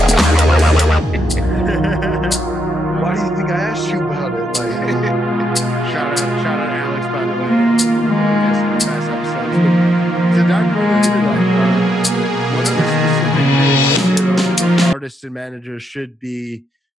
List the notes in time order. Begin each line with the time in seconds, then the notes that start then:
Already playing: D#3 A#3 G#4
0.00 D#1
0.09 closed hi-hat, shaker
0.19 D#2, snare, clap, crash
0.39 closed hi-hat
0.59 crash
0.79 open hi-hat
1.00 D#3 F#3 F4, impact
1.30 shaker
2.32 shaker
4.24 B2 G#3
4.55 shaker
5.56 shaker
6.17 shaker
7.48 D#3 A#3
7.79 shaker
8.09 G#3
8.80 shaker
9.51 F3
10.12 F3
10.73 B2 G#3 G#4
11.03 shaker
11.33 F#3
12.05 shaker
12.65 shaker
12.75 D#3
13.16 reverse cymbal
13.36 C#3
13.97 D#3 F#3 A#3 F4, snare, riser
14.17 closed hi-hat
14.38 snare
14.58 F3, closed hi-hat, shaker
14.78 snare